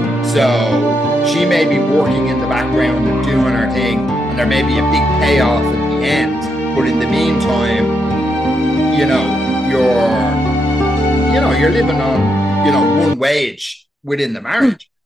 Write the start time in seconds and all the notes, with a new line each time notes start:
Already playing: A#2 D3 F3 A#3 D4
0.03 A#2 G4 D5
0.37 A#3
0.72 D4
1.04 D3
1.39 A#3
1.72 G3
2.06 C2 C3 G3 D#4
2.39 C4
2.73 D#4
3.06 G3
3.40 C4
3.75 G3
4.08 D2 D3 A3 F#4 A4
4.43 A3
4.76 D4
5.09 F#3
5.42 A3
5.76 F#3
6.07 D#2 D#3 A#3 G4 A#4
6.43 A#3
6.77 D#4
7.10 G3
7.45 A#3
7.78 G3
8.09 D#3 C4 G5
8.45 C4
8.77 D#4
9.12 G3
9.46 C4
9.79 G3
10.12 D2 D3 A4 F#5
10.45 F#4
10.80 G4
10.97 A4
11.14 A3
11.48 F#4
11.82 C4
12.14 G2 G3 D4 A#4 D5
12.49 D4
12.82 A#4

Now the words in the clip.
So she may be working in the background and doing her thing, and there may be a big payoff at the end. But in the meantime, you know, you're, you know, you're living on, you know, one wage within the marriage.